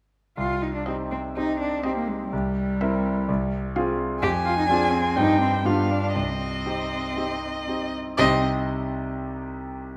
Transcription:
0.37 grand piano C2, cello F4
0.62 cello D#4
0.75 cello D4
0.86 cello C4, grand piano C4 D#4 G4, violin D#5
1.11 cello C4
1.36 grand piano C4 D#4 G4, cello D#4
1.59 cello D4
1.84 grand piano C4 D#4 G4, cello C4, violin D#5
1.96 cello A#3
2.07 cello G#3
2.31 grand piano C2, cello G3
2.81 grand piano C4 E4 A#4, violin E5
3.28 grand piano C2
3.76 grand piano C4 F4 G#4, violin F5
4.22 grand piano F2, cello G4, violin G#5
4.45 cello F4
4.58 cello D#4
4.69 grand piano C4 F4 G#4, cello D4
4.92 cello C4
5.16 grand piano G2 C4 D#4 G4, cello D#4, violin G5
5.42 cello C4
5.65 grand piano G2 D4 F4 G4, cello B3, violin F5
5.90 cello D4
6.15 grand piano C2, cello C4, violin D#5
6.23 cello D4
6.30 cello C4
6.66 grand piano C4 D#4 G4
7.17 grand piano C4 D#4 G4
7.68 grand piano C4 D#4 G4
8.18 grand piano C2 C3 C4 D#4 G4 D#5, cello C4, violin D#5

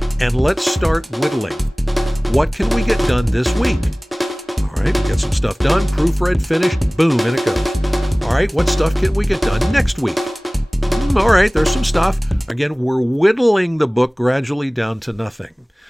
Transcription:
Already playing: 808-style bass D1
0.02 snare
0.11 closed hi-hat
0.20 closed hi-hat
0.30 closed hi-hat
0.39 808-style bass D1, kick
0.48 closed hi-hat
0.57 snare
0.67 snare, closed hi-hat
0.76 kick
0.85 808-style bass D1, kick, closed hi-hat
0.95 closed hi-hat
1.04 closed hi-hat
1.13 snare
1.22 snare, open hi-hat
1.32 snare
1.41 closed hi-hat
1.50 snare
1.59 808-style bass D1, closed hi-hat
1.78 808-style bass D1, closed hi-hat
1.88 snare
1.97 snare, open hi-hat
2.06 snare
2.15 closed hi-hat
2.25 snare
2.34 kick, closed hi-hat
2.53 closed hi-hat
2.62 808-style bass D1, snare
2.71 snare, closed hi-hat
2.81 snare
2.90 snare, open hi-hat
2.99 snare, open hi-hat
3.04 snare, open hi-hat
3.09 kick, closed hi-hat
3.18 closed hi-hat
3.27 808-style bass A1, closed hi-hat
3.46 808-style bass A1, snare, open hi-hat
3.55 snare
3.65 808-style bass A1, snare, closed hi-hat
3.74 kick
3.83 808-style bass G1, kick, closed hi-hat
3.93 closed hi-hat
4.02 closed hi-hat
4.11 snare
4.20 snare, open hi-hat
4.30 snare
4.39 closed hi-hat
4.49 snare
4.57 808-style bass G1, closed hi-hat
4.76 808-style bass G1, closed hi-hat
4.86 snare
4.95 snare, closed hi-hat
5.04 snare
5.13 kick, closed hi-hat
5.23 snare
5.32 kick, closed hi-hat
5.51 closed hi-hat
5.60 808-style bass G1, snare
5.70 snare, closed hi-hat
5.79 snare
5.88 closed hi-hat
5.98 snare
6.07 closed hi-hat
6.16 closed hi-hat
6.26 closed hi-hat
6.35 808-style bass G1, kick
6.44 closed hi-hat
6.54 snare
6.63 snare, closed hi-hat
6.72 kick
6.81 808-style bass G1, kick, closed hi-hat
6.91 closed hi-hat
7.00 closed hi-hat
7.10 snare
7.19 snare, open hi-hat
7.28 snare
7.37 snare, open hi-hat
7.47 snare, open hi-hat
7.56 808-style bass G1, snare, open hi-hat
7.66 snare, open hi-hat
7.75 808-style bass G1, closed hi-hat
7.84 snare
7.93 snare, closed hi-hat
8.03 snare
8.12 kick, closed hi-hat
8.21 snare
8.31 kick, closed hi-hat
8.49 closed hi-hat
8.59 808-style bass G1, snare
8.68 snare, closed hi-hat
8.77 snare
8.86 closed hi-hat
8.96 snare
9.05 kick, closed hi-hat
9.15 closed hi-hat
9.24 808-style bass D1, closed hi-hat
9.33 snare
9.42 808-style bass D1, snare, open hi-hat
9.52 snare
9.61 808-style bass D2, snare, closed hi-hat
9.70 kick
9.80 808-style bass D1, kick, closed hi-hat
9.89 closed hi-hat
9.98 closed hi-hat
10.08 snare
10.17 snare, open hi-hat
10.26 snare
10.36 closed hi-hat
10.45 snare
10.54 808-style bass D1, closed hi-hat
10.73 808-style bass D1, closed hi-hat
10.83 snare
10.92 snare, closed hi-hat
11.01 snare
11.10 kick, closed hi-hat
11.19 snare
11.29 kick, closed hi-hat
11.48 closed hi-hat
11.57 808-style bass D1, snare
11.66 snare, closed hi-hat
11.76 snare
11.85 closed hi-hat
11.94 snare
12.03 closed hi-hat
12.13 closed hi-hat
12.22 closed hi-hat
12.31 808-style bass D1, kick
12.41 closed hi-hat

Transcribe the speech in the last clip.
and let's start whittling. What can we get done this week? All right. We get some stuff done, proofread, finished, boom, and it goes. All right, what stuff can we get done next week? Mm, all right, there's some stuff. Again, we're whittling the book gradually down to nothing.